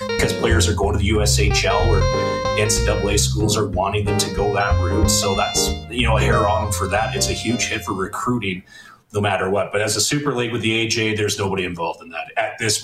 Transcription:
Already playing: upright bass G#2
0.09 soprano saxophone A#4
0.18 upright bass G2, grand piano F#3 B3 E4 A4 C#5
0.39 grand piano F3 A#3 D#4 G#4 C5
0.50 upright bass F2
0.83 upright bass D#2
1.15 upright bass C2
1.47 upright bass G#1, soprano saxophone G4
1.70 soprano saxophone A#4
1.80 upright bass F1
2.01 soprano saxophone C5
2.12 upright bass G1, grand piano D#3 G#3 D4 G4 A#4
2.44 upright bass G#1, soprano saxophone C5
2.65 soprano saxophone A#4
2.76 upright bass A#1
3.08 upright bass C2
3.40 upright bass G2, grand piano F3 A#3 D#4 G#4 C5
3.73 upright bass F2
4.05 upright bass G#2, grand piano D#3 G#3 D4 G4 A#4, soprano saxophone G4
4.27 soprano saxophone A#4
4.37 upright bass A#2
4.60 soprano saxophone C5
4.70 upright bass F2
4.90 grand piano D#3 G#3 D4 G4 A#4
5.03 upright bass G#2, soprano saxophone C5
5.24 soprano saxophone F5
5.35 upright bass E2
5.55 grand piano D#3 G#3 D4 G4 A#4, muted upright bass stroke
5.67 upright bass D#2
5.99 upright bass C2
6.19 grand piano F3 A#3 D#4 G#4 C5
6.31 upright bass F2, soprano saxophone D#5
6.64 soprano saxophone C5
6.96 upright bass C2, soprano saxophone F5
7.16 grand piano G3 C4 F4 A#4 D5
7.28 upright bass F#2
7.48 grand piano G#3 D4 G4 C5 D#5
7.60 upright bass F2
7.94 grand piano F3 A#3 D#4 G#4 C5
8.02 upright bass G2
8.13 upright bass F#2
8.24 upright bass C2
8.77 grand piano F3 A#3 D#4 G#4 D5

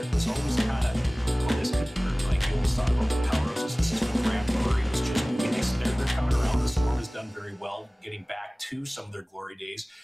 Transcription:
0.03 reed electric piano B2, tambourine
0.13 reed electric piano E3, kick, open hi-hat, tambourine
0.26 reed electric piano A3, snare
0.35 detuned saw bass B1, ride, tambourine
0.48 reed electric piano B3, tambourine
0.58 reed electric piano A3, snare, clap, ride, tambourine
0.81 kick, ride, tambourine
0.94 reed electric piano B2, snare, tambourine
1.04 detuned saw bass B1, kick, ride, tambourine
1.17 snare
1.27 reed electric piano B2, tine electric piano B3 D4 F#4 A4, ride, tambourine
1.40 tambourine
1.50 detuned saw bass D2, snare, clap, ride, tambourine
1.63 reed electric piano B3, ride
1.73 tine electric piano B3 D4 F#4 D5, kick, ride, tambourine
1.86 tambourine
1.96 detuned saw bass F#1, reed electric piano F#3, ride, tambourine
2.09 reed electric piano B2, ride
2.19 ride, tambourine
2.32 kick, tambourine
2.42 clap, ride, tambourine
2.55 reed electric piano B2
2.64 kick, ride, tambourine
2.78 snare, tambourine
2.87 detuned saw bass B1, reed electric piano B2, kick, ride, tambourine
3.00 reed electric piano A3, snare
3.10 tine electric piano B3 D4 F#4 A4, ride, tambourine
3.24 ride, tambourine
3.33 detuned saw bass D2, reed electric piano D3, snare, clap, ride, tambourine
3.46 snare
3.56 tine electric piano B3 D4 F#4 B4, ride, tambourine
3.69 reed electric piano B2, tambourine
3.79 reed electric piano E3, kick, open hi-hat, tambourine
3.91 reed electric piano A3, snare
4.02 detuned saw bass B1, snare, ride, tambourine
4.15 reed electric piano B3, snare, ride, tambourine
4.25 reed electric piano A3, snare, clap, ride, tambourine
4.47 snare, ride, tambourine
4.54 snare, ride
4.60 reed electric piano B2, snare, ride, tambourine
4.65 snare, ride
4.70 detuned saw bass B1, kick, ride, tambourine
4.84 snare
4.94 reed electric piano B2, tine electric piano B3 D4 F#4 A4, ride, tambourine
5.06 tambourine
5.16 detuned saw bass D2, snare, clap, ride, tambourine
5.29 reed electric piano B3, ride
5.39 tine electric piano B3 D4 F#4 D5, snare, ride, tambourine
5.45 snare, ride
5.51 snare, ride, tambourine
5.57 snare, ride
5.62 detuned saw bass B1, reed electric piano F#3, ride, tambourine
5.75 reed electric piano B2, ride
5.85 snare, ride, tambourine
5.98 snare, tambourine
6.08 clap, ride, tambourine
6.21 reed electric piano B2
6.31 tine electric piano B3 D4 F#4 A4, kick, open hi-hat, tambourine
6.44 detuned saw bass F#1, snare, tambourine
6.54 detuned saw bass B1, reed electric piano B2, tine electric piano B3 D4 F#4 A4, kick
6.77 detuned saw bass B1, reed electric piano B2, tine electric piano B3 D4 F#4 A4, kick

